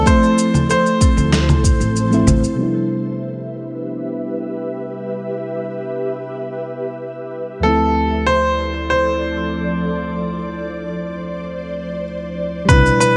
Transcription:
0.00 0.02 F3 loud
0.00 2.55 F3 medium
0.00 1.74 F3 medium
0.00 0.05 A3 medium
0.00 0.07 C4 medium
0.00 0.10 E4 loud
0.00 2.55 A4 medium
0.05 1.76 A3 medium
0.05 0.34 A3 loud
0.05 1.77 C4 medium
0.05 2.57 C5 medium
0.05 0.66 C5 loud
0.05 kick loud
0.05 shaker soft
0.10 1.78 E4 medium
0.23 shaker soft
0.38 shaker medium
0.54 low conga medium
0.54 shaker soft
0.69 0.87 A4 medium
0.69 2.24 C5 medium
0.69 shaker soft
0.86 shaker soft
1.01 1.31 C4 loud
1.01 kick loud
1.01 shaker medium
1.17 1.64 D2 medium
1.17 shaker soft
1.32 snare medium
1.32 shaker soft
1.49 low conga medium
1.49 shaker soft
1.64 1.78 A1 loud
1.64 kick medium
1.64 shaker medium
1.80 2.23 A1 medium
1.80 shaker soft
1.96 shaker soft
2.10 2.54 F3 medium
2.10 2.55 A3 medium
2.10 2.55 C4 medium
2.10 2.56 E4 medium
2.10 shaker soft
2.27 2.41 A1 loud
2.27 2.45 C5 medium
2.27 low conga medium
2.27 shaker medium
2.44 shaker soft
2.55 7.58 C3 medium
2.55 7.59 G3 medium
2.55 7.60 B3 medium
2.55 7.60 G4 medium
2.55 7.60 B4 medium
2.59 7.61 D4 medium
2.59 7.62 E4 medium
2.59 7.60 E5 medium
7.60 12.63 D2 medium
7.60 12.64 F3 medium
7.60 12.65 F3 medium
7.60 12.65 A3 medium
7.60 8.23 A4 medium
7.60 10.14 A4 medium
7.60 12.65 D5 medium
7.65 12.66 C4 medium
7.65 12.67 E4 medium
8.26 8.88 C5 loud
8.90 12.02 C5 medium
10.16 12.66 C5 medium
12.65 12.83 C2 loud
12.65 13.16 B2 medium
12.65 13.16 G3 medium
12.65 12.99 B4 loud
12.65 13.16 E5 medium
12.65 kick loud
12.69 13.16 D4 medium
12.69 13.16 E4 medium
12.69 13.16 G4 medium
12.69 shaker soft
12.86 shaker soft
13.00 13.16 B4 loud
13.00 shaker medium

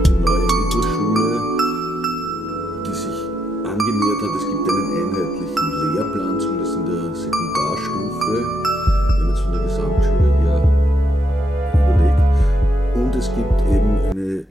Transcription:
0.00 1.78 A4 medium
0.05 0.90 E1 loud
0.05 1.80 E3 medium
0.05 1.80 B3 medium
0.05 1.80 D4 medium
0.05 1.80 F#4 medium
0.05 kick loud
0.05 closed hi-hat medium
0.27 0.48 D6 medium
0.49 1.11 C#6 loud
0.49 closed hi-hat medium
0.71 closed hi-hat medium
0.71 open hi-hat medium
0.82 closed hi-hat soft
1.16 1.57 D6 medium
1.59 1.80 E6 medium
1.82 3.56 F#2 medium
1.82 3.56 A3 medium
1.82 7.07 C#4 medium
1.82 3.56 E4 medium
1.82 3.56 G#4 medium
1.82 3.56 B4 medium
2.04 3.54 E6 medium
3.58 5.33 G#3 medium
3.58 5.33 D4 medium
3.58 5.33 F4 medium
3.58 7.07 B4 medium
3.80 4.01 D6 medium
4.02 4.64 C#6 medium
4.69 4.90 D6 medium
5.35 7.09 F#2 medium
5.35 8.84 A3 medium
5.35 7.09 E4 medium
5.35 7.09 G#4 medium
5.57 7.07 E6 medium
7.11 8.86 E2 medium
7.11 8.86 B2 medium
7.11 8.86 F#4 medium
7.11 8.86 D5 medium
7.33 7.54 D6 medium
7.55 8.17 C#6 medium
8.21 8.63 D6 medium
8.65 8.86 E6 medium
8.87 9.08 F#1 loud
8.87 14.12 C#3 medium
8.87 10.62 F#3 medium
8.87 10.62 G#4 medium
8.87 10.62 A4 medium
8.87 14.12 B4 medium
8.87 10.62 E5 medium
9.09 9.94 F#1 loud
9.97 10.19 F#1 loud
10.20 10.62 C#2 loud
10.64 11.70 C#2 loud
10.64 14.12 G#4 medium
10.64 12.39 D5 medium
10.64 12.38 F5 medium
11.74 11.95 C#2 loud
11.96 12.17 C#2 loud
12.18 12.39 C#2 loud
12.40 12.61 F#1 loud
12.40 14.12 F#3 medium
12.40 14.12 A4 medium
12.40 14.12 E5 medium
12.62 13.47 F#1 loud
13.51 13.72 F#1 loud
13.73 14.12 F#1 loud

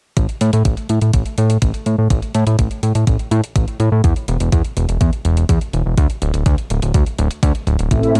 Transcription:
0.17 0.27 A1 loud
0.17 kick loud
0.17 closed hi-hat medium
0.29 closed hi-hat soft
0.41 0.51 A2 medium
0.41 closed hi-hat medium
0.53 0.63 A2 medium
0.53 closed hi-hat soft
0.65 0.75 A1 medium
0.65 kick loud
0.65 closed hi-hat medium
0.77 closed hi-hat soft
0.89 0.99 A2 medium
0.89 closed hi-hat medium
1.01 1.11 A2 medium
1.01 closed hi-hat soft
1.13 1.24 A1 medium
1.13 kick loud
1.13 closed hi-hat medium
1.26 closed hi-hat soft
1.38 1.58 A2 medium
1.38 closed hi-hat medium
1.50 closed hi-hat soft
1.62 1.72 A1 medium
1.62 kick loud
1.62 closed hi-hat loud
1.74 closed hi-hat soft
1.86 1.96 A2 medium
1.86 closed hi-hat soft
1.98 2.08 A2 medium
2.10 2.20 A1 loud
2.10 kick loud
2.10 closed hi-hat medium
2.22 closed hi-hat soft
2.35 2.44 A2 loud
2.35 closed hi-hat medium
2.47 2.56 A2 medium
2.47 closed hi-hat soft
2.59 2.69 A1 medium
2.59 kick loud
2.59 closed hi-hat medium
2.71 closed hi-hat soft
2.83 2.93 A2 medium
2.83 closed hi-hat medium
2.95 3.05 A2 medium
2.95 closed hi-hat soft
3.07 3.17 A1 medium
3.07 kick loud
3.07 closed hi-hat medium
3.19 closed hi-hat soft
3.31 3.41 A2 loud
3.31 closed hi-hat medium
3.44 closed hi-hat soft
3.56 3.65 A1 medium
3.56 kick loud
3.56 closed hi-hat medium
3.68 closed hi-hat soft
3.80 3.90 A2 medium
3.80 closed hi-hat soft
3.92 4.02 A2 medium
4.04 4.14 E2 loud
4.04 kick loud
4.04 closed hi-hat medium
4.16 closed hi-hat soft
4.28 4.38 E1 loud
4.28 closed hi-hat medium
4.40 4.50 E1 medium
4.40 closed hi-hat soft
4.52 4.62 E2 medium
4.52 kick loud
4.52 closed hi-hat medium
4.64 closed hi-hat soft
4.77 4.86 E1 medium
4.77 closed hi-hat medium
4.89 4.98 E1 medium
4.89 closed hi-hat soft
5.01 5.11 E2 medium
5.01 kick loud
5.01 closed hi-hat medium
5.13 closed hi-hat soft
5.25 5.45 E1 medium
5.25 closed hi-hat medium
5.37 closed hi-hat soft
5.49 5.59 E2 medium
5.49 kick loud
5.49 closed hi-hat medium
5.61 closed hi-hat soft
5.73 5.83 E1 medium
5.73 closed hi-hat soft
5.86 5.95 E1 medium
5.98 6.07 D2 loud
5.98 kick loud
5.98 closed hi-hat medium
6.10 closed hi-hat soft
6.22 6.32 D1 loud
6.22 closed hi-hat medium
6.34 6.44 D1 medium
6.34 closed hi-hat soft
6.46 6.56 D2 medium
6.46 kick loud
6.46 closed hi-hat medium
6.58 closed hi-hat soft
6.70 6.80 D1 medium
6.70 closed hi-hat medium
6.82 6.92 D1 medium
6.82 closed hi-hat soft
6.94 7.04 D2 medium
6.94 kick loud
6.94 closed hi-hat medium
7.06 closed hi-hat soft
7.18 7.28 D1 loud
7.18 closed hi-hat medium
7.31 closed hi-hat soft
7.43 7.53 D2 loud
7.43 kick loud
7.43 closed hi-hat medium
7.55 closed hi-hat soft
7.67 7.77 D1 medium
7.67 closed hi-hat soft
7.79 7.89 D1 medium
7.79 closed hi-hat soft
7.91 8.01 A1 loud
7.91 8.16 A2 medium
7.91 8.16 C4 medium
7.91 8.16 E4 medium
7.91 8.16 A4 medium
7.91 8.16 E5 medium
7.91 kick loud
7.91 closed hi-hat medium
8.03 closed hi-hat soft
8.15 8.19 A2 medium
8.15 closed hi-hat medium

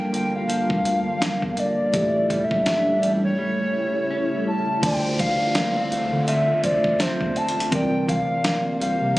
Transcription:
0.00 1.93 G2 medium
0.00 1.91 D3 medium
0.00 0.12 F3 medium
0.00 1.89 G3 medium
0.00 4.79 G3 medium
0.00 1.20 A#3 medium
0.00 1.91 A#3 medium
0.00 1.90 D4 medium
0.00 1.93 D4 medium
0.00 1.91 F4 medium
0.00 1.90 A4 medium
0.00 1.91 A#4 medium
0.00 1.91 F5 medium
0.00 0.11 G5 loud
0.00 swell medium
0.13 0.42 G1 medium
0.13 0.48 F3 medium
0.13 0.33 G5 loud
0.13 closed hi-hat medium
0.36 1.60 F5 loud
0.49 0.58 D2 soft
0.49 2.02 F3 medium
0.49 closed hi-hat medium
0.70 0.99 D2 loud
0.70 kick loud
0.85 closed hi-hat medium
1.21 1.30 E2 soft
1.21 2.02 A#3 medium
1.21 snare loud
1.21 closed hi-hat medium
1.42 1.55 E2 medium
1.42 kick loud
1.57 2.45 D5 medium
1.57 closed hi-hat medium
1.79 1.91 G1 medium
1.91 2.23 A1 loud
1.91 4.78 A2 medium
1.91 4.83 A2 medium
1.91 4.80 C#3 medium
1.91 4.79 A3 medium
1.91 4.80 A3 medium
1.91 4.80 E4 medium
1.91 4.83 E4 medium
1.91 4.79 G4 medium
1.91 4.80 A4 medium
1.91 kick loud
1.91 closed hi-hat medium
1.96 4.80 E5 medium
2.30 3.01 G3 medium
2.30 kick medium
2.30 closed hi-hat medium
2.44 2.67 E5 medium
2.51 2.63 G1 loud
2.51 kick loud
2.66 4.09 C#4 medium
2.66 3.12 E5 medium
2.66 snare loud
2.66 closed hi-hat medium
2.87 2.93 A1 medium
3.02 3.31 A1 medium
3.02 3.37 G3 medium
3.02 closed hi-hat medium
3.24 4.43 C#5 medium
3.38 4.91 G3 medium
4.11 4.91 C#4 medium
4.48 4.81 A5 medium
4.81 5.29 D2 loud
4.81 6.59 D3 medium
4.81 7.71 D3 medium
4.81 7.69 D3 medium
4.81 6.60 A3 medium
4.81 7.69 A3 medium
4.81 7.69 C4 medium
4.81 7.69 F4 medium
4.81 6.60 F4 medium
4.81 6.61 C5 medium
4.81 5.17 G5 loud
4.81 kick loud
4.81 closed hi-hat medium
4.81 downlifter medium
4.86 6.62 D5 medium
5.19 5.88 F5 loud
5.19 kick medium
5.19 closed hi-hat medium
5.55 5.76 A#3 medium
5.55 snare loud
5.55 closed hi-hat medium
5.76 6.27 C4 medium
5.91 6.08 D2 medium
5.91 6.26 A3 medium
5.91 6.25 F5 medium
5.91 closed hi-hat medium
6.13 6.53 D3 loud
6.27 7.80 A3 medium
6.27 7.00 C4 medium
6.27 7.81 F4 medium
6.27 6.61 E5 medium
6.27 closed hi-hat medium
6.63 6.93 D2 medium
6.63 7.72 D3 medium
6.63 7.72 A3 soft
6.63 7.73 F4 soft
6.63 7.73 C5 soft
6.63 7.02 D5 medium
6.63 7.73 E5 medium
6.63 kick loud
6.63 closed hi-hat medium
6.84 kick medium
7.00 7.08 E2 medium
7.00 8.44 C4 medium
7.00 7.38 C5 medium
7.00 snare loud
7.00 closed hi-hat medium
7.21 7.33 E2 medium
7.21 kick medium
7.36 7.72 A5 loud
7.36 closed hi-hat soft
7.48 closed hi-hat medium
7.57 7.74 A#1 loud
7.57 closed hi-hat medium
7.70 8.18 C2 loud
7.70 9.18 C3 medium
7.70 9.18 E3 medium
7.70 9.18 A#3 medium
7.70 9.18 C4 medium
7.70 9.18 G4 medium
7.70 9.18 A#4 medium
7.70 8.06 G5 loud
7.70 kick loud
7.70 closed hi-hat medium
7.75 9.18 D5 medium
8.09 8.77 F5 loud
8.09 kick loud
8.09 closed hi-hat medium
8.44 9.17 A#3 medium
8.44 snare loud
8.44 closed hi-hat medium
8.80 8.97 C2 loud
8.80 9.16 G3 medium
8.80 9.18 F5 medium
8.80 closed hi-hat medium
9.02 9.18 C3 loud

